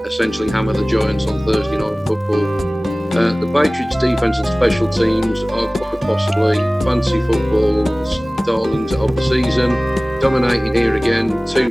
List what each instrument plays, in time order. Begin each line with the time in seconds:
Already playing: upright bass D2, cuban tres B4
0.20 nylon-string guitar D3 G3 B3 G4, cuban tres G4, high bongo, high conga, maracas
0.47 upright bass C2, nylon-string guitar D3 G3 B3 G4, high bongo, low bongo, high conga, maracas
0.73 nylon-string guitar D3 G3 B3 G4, cuban tres C5, high bongo, high conga, maracas
1.00 nylon-string guitar C3 D#3 G3 D4 G4, high bongo, high conga, maracas
1.27 cuban tres D#4, high conga, maracas
1.53 cuban tres G4, trumpet D5, high bongo, high conga, maracas
1.79 upright bass G2, high bongo, high conga, low conga, maracas
2.06 trumpet C5, muted nylon-string guitar stroke, high bongo, high conga, low conga, maracas
2.32 nylon-string guitar D#3 G3 D4 G4, cuban tres G4, high bongo, high conga
2.58 upright bass F2, nylon-string guitar D#3 G3 D4 G4, high bongo, low bongo, high conga, maracas
2.85 nylon-string guitar D#3 G3 D4 G4, cuban tres C5, high bongo, high conga, maracas
3.11 nylon-string guitar C3 F3 G#3 C4 F4, cuban tres C4, high bongo, high conga, maracas
3.38 high conga
3.64 cuban tres F4, trumpet G5, high bongo, high conga, maracas
3.91 upright bass C2, cuban tres C5, trumpet E5, high bongo, maracas
4.17 muted nylon-string guitar stroke, high bongo, high conga, maracas
4.21 trumpet F5
4.43 nylon-string guitar F3 G#3 C4 F4, cuban tres G#4, trumpet D#5, high bongo, high conga, maracas
4.70 upright bass G1, nylon-string guitar F3 G#3 C4 F4, trumpet D5, high bongo, low bongo, high conga, maracas
4.96 nylon-string guitar F3 G#3 C4 F4, cuban tres B4, trumpet C5, high bongo, high conga, maracas
5.22 nylon-string guitar G3 B3 F4, trumpet B4, high bongo, high conga, maracas
5.49 cuban tres D4, trumpet C5, high conga
5.75 cuban tres F4, trumpet D5, high bongo, high conga, maracas
6.01 upright bass G2, cuban tres D4, trumpet D#5, high bongo, high conga, low conga, maracas
6.27 trumpet F5, muted nylon-string guitar stroke, high bongo, high conga, maracas
6.54 nylon-string guitar B3 F4, cuban tres F4, trumpet D#5, high bongo, high conga, maracas
6.80 upright bass C2, nylon-string guitar G3 B3 F4, trumpet D5, high bongo, low bongo, high conga, maracas
7.06 nylon-string guitar B3 F4, cuban tres C5, trumpet C5, high bongo, high conga, maracas
7.32 nylon-string guitar C3 D#3 G3 C4 G4, cuban tres C4, high bongo, high conga, maracas
7.36 trumpet B4
7.60 trumpet G#4, high conga
7.85 cuban tres D#4, trumpet B4, high bongo, high conga, maracas
8.06 trumpet C5
8.11 upright bass D#2, cuban tres C5, high bongo, maracas
8.23 trumpet C5
8.37 muted nylon-string guitar stroke, high bongo, high conga, maracas
8.57 high conga
8.64 nylon-string guitar D#3 G3 C4 G4, cuban tres G4, high bongo
8.73 low conga
8.90 upright bass C2, nylon-string guitar D#3 G3 C4 G4, high bongo, low bongo, maracas
9.08 low conga
9.16 nylon-string guitar D#3 G3 C4 G4, cuban tres C5, high bongo, maracas
9.27 low conga
9.43 nylon-string guitar C3 D#3 G3 C4 G4, cuban tres D#4, trumpet C5, flute D#5, high bongo, high conga, maracas
9.70 cuban tres G4, high conga
9.96 nylon-string guitar D#3 G3 C4 G4, high bongo, high conga, maracas
10.22 upright bass C2, nylon-string guitar D#3 G3 C4 G4, cuban tres C4, trumpet G4, flute C5, high bongo, high conga, low conga, maracas
10.48 muted nylon-string guitar stroke, high bongo, high conga, low conga, maracas
10.74 nylon-string guitar D#3 G3 C4 G4, trumpet G4, cuban tres G4, flute C5, high bongo, high conga, maracas
11.01 upright bass G1, nylon-string guitar D#3 G3 C4 G4, cuban tres D#4, high bongo, low bongo, high conga, maracas
11.28 trumpet F4, flute B4, high bongo, high conga, maracas
11.55 nylon-string guitar B2 D3 G3 B3 G4, cuban tres B3, high bongo, high conga, maracas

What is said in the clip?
essentially hammer the Giants on Thursday night football. Uh, the Patriots' defense and special teams are quite possibly fantasy football's darlings of the season. Dominating here again, two